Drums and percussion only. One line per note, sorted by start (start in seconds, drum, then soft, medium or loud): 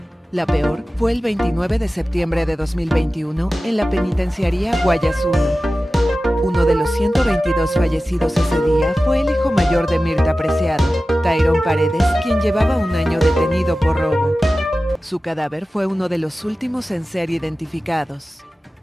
0.49 kick loud
1.70 kick medium
2.91 kick loud
3.52 snare loud
4.12 kick medium
4.43 kick medium
4.73 snare loud
5.03 kick medium
5.33 kick loud
5.33 crash medium
5.94 kick loud
5.94 snare loud
6.54 kick loud
7.15 kick loud
7.15 snare loud
7.76 kick loud
8.36 kick loud
8.36 snare loud
8.97 kick loud
9.58 kick loud
9.58 snare loud
10.18 kick loud
10.79 kick loud
10.79 snare loud
11.39 kick loud
12.00 kick loud
12.00 snare loud
12.61 kick loud
13.21 kick loud
13.21 snare loud
13.82 kick loud
14.42 kick loud
14.42 snare loud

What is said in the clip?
La peor fue el 29 de septiembre de 2021 en la penitenciaría Guayas 1. Uno de los 122 fallecidos ese día fue el hijo mayor de Mirta Preciado, Tyrón Paredes, quien llevaba un año detenido por robo. Su cadáver fue uno de los últimos en ser identificados.